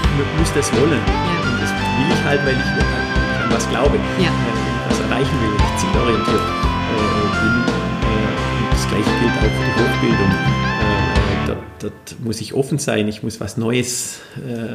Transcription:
<<
  \new Staff \with { instrumentName = "Lead electric guitar" } { \time 4/4 \key c \lydian \tempo 4 = 86 r4. a'16 d''16 f''16 g''16 a''8 g''4~ | g''4 r2. | b'8 d''16 e''8 d''16 b'8 d''8 f''8 r4 | r4 a''16 g''16 c'''16 a''16 g''16 c'''16 a''16 g''16 c'''16 a''16 a''8 |
r1 | }
  \new Staff \with { instrumentName = "Tonewheel organ" } { \time 4/4 \key c \lydian <g b d' g'>1 | <g c' e' g'>1 | <a c' f' a'>2.~ <a c' f' a'>8 <g c' e' g'>8~ | <g c' e' g'>1 |
<a d' fis' a'>8 r2. r8 | }
  \new Staff \with { instrumentName = "Overdriven electric guitar" } { \time 4/4 \key c \lydian <g, d g b d' g'>8 <g b d' g'>8 <g, d g b d' g'>16 <g b d' g'>8 <g b d' g'>8 <g b d' g'>16 <g b d' g'>8 <g, d g b d' g'>8 <g b d' g'>16 <g b d' g'>16 | <c g c' e' g' c''>8 <c' e' g' c''>8 <c g c' e' g' c''>16 <c' e' g' c''>8 <c' e' g' c''>8 <c' e' g' c''>16 <c' e' g' c''>8 <c g c' e' g' c''>8 <c' e' g' c''>16 <c' e' g' c''>16 | <f, c f a c' f'>8 <f a c' f'>8 <f, c f a c' f'>16 <f a c' f'>8 <f a c' f'>8 <f a c' f'>16 <f a c' f'>8 <f, c f a c' f'>8 <c g c' e' g' c''>16 <c' e' g' c''>16 | <c g c' e' g' c''>8 <c' e' g' c''>8 <c g c' e' g' c''>16 <c' e' g' c''>8 <c' e' g' c''>8 <c' e' g' c''>16 <c' e' g' c''>8 <c g c' e' g' c''>8 <c' e' g' c''>16 <c' e' g' c''>16 |
<d, a, d a fis'>8 r2. r8 | }
  \new Staff \with { instrumentName = "Overdriven electric guitar" } { \time 4/4 \key c \lydian <g, d g b d' g'>1 | <c g c' e' g' c''>1 | <f, c f a c' f'>2.~ <f, c f a c' f'>8 <c g c' e' g' c''>8~ | <c g c' e' g' c''>2.~ <c g c' e' g' c''>8 r8 |
<d, a, d a fis'>8 r2. r8 | }
  \new Staff \with { instrumentName = "Fingered electric bass" } { \clef bass \time 4/4 \key c \lydian g,,8 g,,8 g,,8 g,,8 g,,8 g,,8 g,,8 b,,8 | c,8 c,8 c,8 c,8 c,8 c,8 c,8 e,,8 | f,,8 f,,8 f,,8 f,,8 f,,8 f,,8 b,,8 c,8 | c,8 c,8 c,8 c,8 c,8 c,8 c,8 c,8 |
d,,8 r2. r8 | }
  \new DrumStaff \with { instrumentName = "Drums" } \drummode { \time 4/4 <hho bd>8 <hho bd>8 <hho sn>8 <hho bd>8 hho8 hho8 <hho sn>8 hho8 | <hho bd>8 <hho bd>8 <hho sn>8 <hho bd>8 hho8 hho8 <hho sn>16 sn16 hho8 | <hho bd>8 <hho bd>8 <hho sn>8 <hho bd>8 hho8 hho8 <hho sn>8 <hho bd>8 | hho8 <hho bd>8 <hho sn>8 <hho bd>8 sn8 tommh16 tommh16 toml8 tomfh16 tomfh16 |
<cymc bd>4 r4 r4 r4 | }
>>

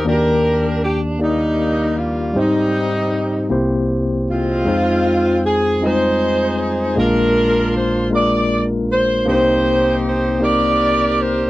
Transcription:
<<
  \new Staff \with { instrumentName = "Saxophone section" } { \time 6/8 \key ees \major \tempo 4. = 52 << { bes'4 g'8 ees'4 f'8 | ees'4. r4 f'8~ | f'4 aes'8 c''4 c''8 | bes'4 c''8 d''8 r8 c''8 |
c''4 c''8 d''4 c''8 | } \\ { <d' g'>4. <g bes>4. | <g c'>4. r4 <aes c'>8~ | <aes c'>4 r8 <ees' aes'>4. | <d' f'>4. r4. |
<ees' g'>4. <g' bes'>4. | } >> }
  \new Staff \with { instrumentName = "Tine electric piano" } { \time 6/8 \key ees \major <bes d' ges' g' d''>4 r8 <bes ees' g' d''>4 r8 | <g c' ees' g' c''>4 r8 <bes c' e' g' c''>4 r8 | <aes c' ees' f' c''>4 r8 <g aes c' ees' f' ees''>4 r8 | <aes bes d' f' bes'>4 r8 <aes bes d' f' bes'>4 r8 |
<bes c' d' ees' g' c''>4 r8 <bes c' ees' g' d''>4 r8 | }
  \new Staff \with { instrumentName = "Tine electric piano" } { \clef bass \time 6/8 \key ees \major <ees, ees>2. | aes,4. <c, c>4. | f,2. | <bes,, bes,>2. |
<c, c>2. | }
>>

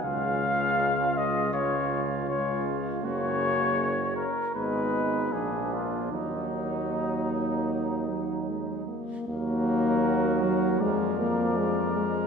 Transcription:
<<
  \new Staff \with { instrumentName = "Trumpet" } { \time 4/4 \key ees \minor \tempo 4 = 79 f''4. ees''8 des''8 r8 des''8 r8 | des''4. bes'8 ces''4 aes'8 f'8 | ees'2.~ ees'8 r8 | bes'2 d''2 | }
  \new Staff \with { instrumentName = "Trumpet" } { \time 4/4 \key ees \minor f'2 f'4 f'4 | ges'4. r8 ees'4 d'4 | ees'2.~ ees'8 r8 | ges'2 bes'2 | }
  \new Staff \with { instrumentName = "French horn" } { \clef bass \time 4/4 \key ees \minor aes2 aes4 aes4 | bes4. r8 ces'4 bes4 | bes4 bes4. ges8 aes8 bes8 | bes4. ges8 aes8 bes8 aes8 aes8 | }
  \new Staff \with { instrumentName = "Trombone" } { \clef bass \time 4/4 \key ees \minor des2 des4 des4 | des4. r8 aes4 f4 | ges2.~ ges8 r8 | ges2 f2 | }
  \new Staff \with { instrumentName = "Tuba" } { \clef bass \time 4/4 \key ees \minor des,1 | ges,,4. r8 aes,,4 bes,,4 | ees,2.~ ees,8 r8 | ees,2 f,2 | }
>>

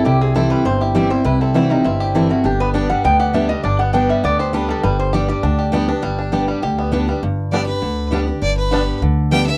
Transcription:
<<
  \new Staff \with { instrumentName = "Fiddle" } { \time 4/4 \key g \major \tempo 4 = 201 r1 | r1 | r1 | r1 |
r1 | r1 | r4 d''8 b'4. r4 | d''8 b'4. r4 g''8 e''8 | }
  \new Staff \with { instrumentName = "Resonator guitar played with a steel bar" } { \time 4/4 \key g \major g'8 aes'8 a'8 b'8 c''8 e'8 g'8 c''8 | b'8 a'8 fis'8 ees'8 e'4 a'8 fis'8 | g'8 b'8 r8 fis''8 g''8 fis''8 e''8 ees''8 | d''8 fis''8 g''8 e''8 d''8 c''8 b'8 a'8 |
b'8 c''8 d''8 d''4. r4 | r1 | r1 | r1 | }
  \new Staff \with { instrumentName = "Five-string banjo" } { \time 4/4 \key g \major <g e'>8 c'8 e'8 g8 c'8 g'8 e'8 g8 | e'8 c'8 e'8 g8 c'8 g'8 e'8 g8 | d'8 b8 d'8 g8 b8 g'8 d'8 g8 | d'8 b8 d'8 g8 b8 g'8 d'8 g8 |
g4 g'8 g8 d'8 g'8 b8 d'8 | g8 d'8 g'8 g8 g'8 b8 d'8 g8 | r4 <g b d'>8 r4. <g b d'>8 r8 | r4 <g b d'>8 r4. <g b d'>8 r8 | }
  \new Staff \with { instrumentName = "Steel-string acoustic guitar" } { \time 4/4 \key g \major << { r4 <e g c' e'>4 r4 <e g c' e'>8 <c' e'>8 | r4 <e g c' e'>8 <c' e'>8 r4 <e g c' e'>8 <c' e'>8 | r4 <g b d' g'>8 <d' g'>8 r4 <g b d' g'>8 <d' g'>8 | r4 <g b d' g'>4 r4 <g b d' g'>4 |
r4 <g b d' g'>8 <d' g'>8 r4 <g b d' g'>8 <d' g'>8 | r4 <g b d' g'>4 r4 <g b d' g'>8 <d' g'>8 | r4 <g b d' g'>8 <d' g'>8 r4 <g b d' g'>8 <d' g'>8 | r4 <g b d' g'>4 r4 <g b d' g'>8 <d' g'>8 | } \\ { c2 g,2 | c2 g,2 | g,2 d2 | g,2 d2 |
g,2 d2 | g,2 d2 | g,2 d2 | g,2 d2 | } >> }
  \new Staff \with { instrumentName = "Upright bass" } { \clef bass \time 4/4 \key g \major c,2 g,,2 | c,2 g,,2 | g,,2 d,2 | g,,2 d,2 |
g,,2 d,2 | g,,2 d,2 | g,,2 d,2 | g,,2 d,2 | }
>>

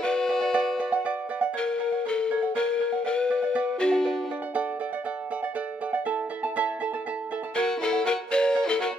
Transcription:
<<
  \new Staff \with { instrumentName = "Charango" } { \time 6/8 \key fis \phrygian \tempo 4. = 80 <b' d'' fis''>8 <b' d'' fis''>16 <d'' fis''>16 <b' d'' fis''>8 <b' d'' fis''>16 <d'' fis''>16 <b' d'' fis''>8 <b' d'' fis''>16 <d'' fis''>16 | <ais' cis'' fis''>8 <ais' cis'' fis''>16 <cis'' fis''>16 <ais' cis'' fis''>8 <ais' cis'' fis''>16 <cis'' fis''>16 <ais' cis'' fis''>8 <ais' cis'' fis''>16 <cis'' fis''>16 | <b' d'' fis''>8 <b' d'' fis''>16 <d'' fis''>16 <b' d'' fis''>8 <b' d'' fis''>16 <d'' fis''>16 <b' d'' fis''>8 <b' d'' fis''>16 <d'' fis''>16 | <a' d'' fis''>8 <a' d'' fis''>16 <d'' fis''>16 <a' d'' fis''>8 <a' d'' fis''>16 <d'' fis''>16 <a' d'' fis''>8 <a' d'' fis''>16 <d'' fis''>16 |
<e' a' e'' a''>8 <e' a' e'' a''>16 <e' a' a''>16 <e' a' cis'' e'' a''>8 <e' a' e'' a''>16 <e' a' a''>16 <e' a' e'' a''>8 <e' a' e'' a''>16 <e' a' a''>16 | <ais' cis'' fis''>8 <ais' cis'' fis''>16 <cis'' fis''>16 <ais' cis'' fis''>8 <ais' cis'' fis''>16 <cis'' fis''>16 <ais' cis'' fis''>8 <ais' cis'' fis''>16 <cis'' fis''>16 | }
  \new Staff \with { instrumentName = "Pan flute" } { \time 6/8 \key fis \phrygian b'2 r4 | ais'4 a'4 ais'4 | b'4. fis'4 r8 | r2. |
r2. | ais'8 a'8 ais'8 cis''8. a'16 ais'8 | }
  \new Staff \with { instrumentName = "Violin" } { \time 6/8 \key fis \phrygian fis'2 r4 | r2. | r4. d'4 r8 | r2. |
r2. | fis'8 e'8 fis'8 ais'8. e'16 fis'8 | }
>>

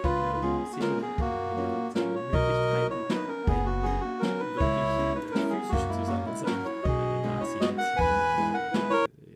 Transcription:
<<
  \new Staff \with { instrumentName = "Bandoneon" } { \time 3/4 \key fis \major \tempo 4 = 159 << { b'8. b'16 gis'8. fis'16 ais'8 gis'8 | fis'2 ais'8 cis''8 | \key b \major dis''4. cis''8 b'8 ais'8 | gis'8 fis'8 gis'8 fis'8 ais'8 b'8 |
cis''4. b'8 ais'8 gis'8 | fis'8 e'8 fis'8 e'16. b'32 ais'8 cis''8 | dis''4. cis''8 dis''8 fis''8 | gis''4. fis''8 b'8 cis''8 | } \\ { eis'4. r4. | ais2 r4 | ais'4. r4. | b4. r4. |
e'4. r4. | ais4. r4. | gis'4. r4. | b'4. r4 ais'8 | } >> }
  \new Staff \with { instrumentName = "Clarinet" } { \time 3/4 \key fis \major eis'8. dis'16 b8. ais16 cis'8 b8 | ais2 cis'8 eis'8 | \key b \major fis'4. e'8 dis'8 cis'8 | b8 ais8 b8 ais8 cis'8 dis'8 |
e'4. dis'8 cis'8 b8 | ais8 gis8 ais8 gis16. dis'32 cis'8 e'8 | fis'4. e'8 fis'8 ais'8 | b'4. ais'8 e'8 e'8 | }
  \new Staff \with { instrumentName = "Hollow-body jazz guitar" } { \time 3/4 \key fis \major r4 <gis b cis' eis'>8 r8 <gis b cis' eis'>8 r8 | r4 <fis ais cis' eis'>8 r8 <fis ais cis' eis'>8 r8 | \key b \major r4 <fis ais b dis'>8 r8 <fis ais b dis'>8 r8 | r4 <fis b cis' fis'>8 r8 <fis b cis' fis'>8 r8 |
r4 <gis b cis' e'>8 r8 <gis b cis' e'>8 r8 | r4 <fis ais cis' fis'>8 r8 <fis ais cis' fis'>8 r8 | r4 <gis b dis' fis'>8 r8 <gis b dis' fis'>8 r8 | r4 <gis b e' gis'>8 r8 <gis b e' gis'>8 r8 | }
  \new Staff \with { instrumentName = "Upright bass" } { \clef bass \time 3/4 \key fis \major cis,2 r4 | fis,2 r4 | \key b \major b,,2 r4 | fis,,2 r4 |
cis,2 r4 | fis,2 r4 | b,,2 r4 | e,2 r4 | }
  \new DrumStaff \with { instrumentName = "Drums" } \drummode { \time 3/4 <bd cymr>4 cymr4 <cymr sn>8 cymr8 | <bd cymr>4 cymr4 <cymr sn>4 | <bd cymr>4 cymr4 <cymr sn>4 | <bd cymr>4 cymr4 <cymr sn>4 |
<bd cymr>4 cymr4 <cymr sn>4 | <bd cymr>4 cymr4 <cymr sn>4 | <bd cymr>4 cymr4 <cymr sn>4 | <bd cymr>4 cymr4 <cymr sn>4 | }
>>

